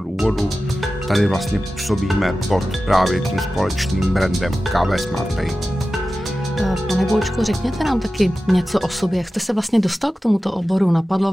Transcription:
0.19 upright bass F#1, analog synth pad C#3 F#3 A3 F#4, marimba F#4, kick, shaker
0.38 cajon slap, shaker
0.51 upright bass C#2, shaker
0.69 cajon bass, shaker
0.83 marimba B4, kick, cross-stick, shaker
1.02 marimba F#4, shaker
1.15 upright bass C#2, marimba B4, cajon slap, shaker
1.34 marimba F5, shaker
1.47 kick, shaker
1.66 shaker
1.79 shaker
1.98 shaker
2.10 upright bass F#1, marimba F#4, kick, cross-stick, shaker
2.29 low conga
2.41 upright bass F#1, cajon bass, shaker
2.61 low conga, shaker
2.74 marimba B4, kick, shaker
2.93 marimba F#4, cajon slap, shaker
3.06 upright bass C#2, marimba B4, shaker
3.25 marimba F5, cajon bass, shaker
3.38 kick, cross-stick, shaker
3.57 shaker
3.70 upright bass C#2, cajon slap, shaker
3.89 shaker
4.02 marimba F#4, kick, shaker
4.20 cajon slap, shaker
4.34 upright bass F#1, shaker
4.53 cajon bass, shaker
4.66 marimba B4, kick, cross-stick, shaker
4.85 marimba F#4
4.98 upright bass A1, marimba B4, cajon slap, shaker
5.16 marimba F5, cajon slap, low conga, shaker
5.30 upright bass F#1, duduk G#4, analog synth pad G#5, kick, shaker
5.49 cajon slap, shaker
5.62 upright bass C#2, shaker
5.81 cajon bass, shaker
5.93 marimba F#4, duduk A4, kick, cross-stick, shaker
6.13 shaker
6.25 upright bass C#2, duduk B4, cajon slap, shaker
6.45 shaker
6.57 duduk A4, marimba B4, kick, shaker
6.76 marimba F#4, shaker
6.89 duduk F#4, marimba B4, shaker
7.08 marimba F5, shaker
7.21 upright bass F#1, kick, cross-stick, shaker
7.40 low conga
7.53 upright bass F#1, duduk F4, cajon bass, shaker
7.72 low conga, shaker
7.85 marimba F#4, duduk F#4, kick, shaker
8.04 cajon slap, shaker
8.17 upright bass C#2, shaker
8.36 cajon bass, shaker
8.49 marimba B4, kick, cross-stick, shaker
8.68 marimba F#4, shaker
8.81 upright bass C#2, marimba B4, cajon slap, shaker
9.00 marimba F5, shaker
9.13 kick, shaker
9.32 cajon slap, shaker
9.45 shaker
9.63 cajon bass, shaker
9.76 marimba F#4, kick, cross-stick, shaker
10.07 upright bass A1, cajon slap, shaker
10.27 upright bass B1, cajon slap, low conga, shaker

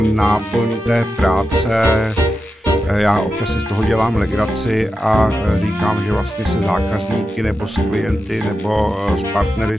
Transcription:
Already playing: fingered electric bass D2, nylon-string guitar D4 G4 A#4
0.04 short guiro
0.19 fingered electric bass G2, saxophone section G4, bombo low, cowbell, high conga, long guiro
0.38 saxophone section D#4
0.53 nylon-string guitar D4 G4 A#4, saxophone section D4, bombo rim, high conga, short guiro
0.70 saxophone section G4, short guiro
0.86 fingered electric bass A#2, cowbell, high conga, long guiro
1.03 bombo rim
1.19 fingered electric bass D2, nylon-string guitar D4 G4 A#4, bombo low, bombo rim, high conga, short guiro
1.36 short guiro
1.50 fingered electric bass G1, saxophone section D4 G4 A#4, nylon-string guitar D4 G4 A#4, bombo low, low conga, high timbale, long guiro
1.83 fingered electric bass G1, saxophone section D4 G4 A#4, nylon-string guitar D4 G4 A#4, bombo low, low conga, high timbale, long guiro
2.17 fingered electric bass G1, saxophone section D4 G4 A#4, nylon-string guitar D4 G4 A#4, bombo low, low conga, high timbale, long guiro
2.64 fingered electric bass G1, saxophone section D4 G4 A#4, nylon-string guitar D4 G4 A#4, bombo low, low conga, high timbale, long guiro
2.83 fingered electric bass G1, bombo low, cowbell, high conga, long guiro
3.15 nylon-string guitar D4 G4 A#4, bombo rim, high conga, short guiro
3.31 saxophone section F4, short guiro
3.48 fingered electric bass D2, cowbell, long guiro
3.66 bombo rim
3.81 fingered electric bass G1, nylon-string guitar D4 G4 A#4, saxophone section G4, bombo low, bombo rim, high conga, short guiro
3.96 saxophone section F4, short guiro
4.15 fingered electric bass C2, saxophone section C4, bombo low, cowbell, high conga, long guiro
4.31 saxophone section C4
4.48 nylon-string guitar C4 D#4 G4, bombo rim, high conga, short guiro
4.64 low conga, short guiro
4.80 fingered electric bass G2, cowbell, high conga, long guiro
4.97 bombo rim
5.13 fingered electric bass C2, nylon-string guitar C4 D#4 G4, bombo low, bombo rim, high conga, low conga, low timbale, short guiro
5.30 saxophone section A#3, short guiro
5.46 fingered electric bass F2, saxophone section D4, bombo low, cowbell, high conga, long guiro
5.61 saxophone section F4
5.79 nylon-string guitar C4 F4 A4, bombo rim, high conga, short guiro
5.96 short guiro
6.11 fingered electric bass C2, cowbell, high conga, long guiro
6.29 saxophone section D4
6.45 fingered electric bass F2, saxophone section C4, nylon-string guitar C4 F4 G4, bombo low, bombo rim, high conga, low timbale, short guiro
6.61 saxophone section G3, short guiro
6.77 fingered electric bass G2, bombo low, cowbell, long guiro
7.11 nylon-string guitar A#3 D4 G4, bombo rim, high conga, high timbale, short guiro
7.28 short guiro
7.43 fingered electric bass D2, cowbell, high conga, long guiro
7.60 low timbale
7.76 fingered electric bass G2, nylon-string guitar A#3 D4 G4, bombo low, bombo rim, high conga, low conga, short guiro
7.93 low timbale, short guiro
8.09 fingered electric bass G2, bombo low, cowbell, high conga, long guiro
8.41 nylon-string guitar A#3 D4 G4, bombo rim, high conga, short guiro
8.58 short guiro
8.74 fingered electric bass D2, cowbell, high conga, long guiro
9.07 fingered electric bass G2, nylon-string guitar A#3 D4 G4, bombo low, bombo rim, high conga, low timbale, short guiro
9.24 saxophone section A#3, short guiro
9.40 fingered electric bass C2, saxophone section C4, bombo low, cowbell, long guiro
9.58 saxophone section F4

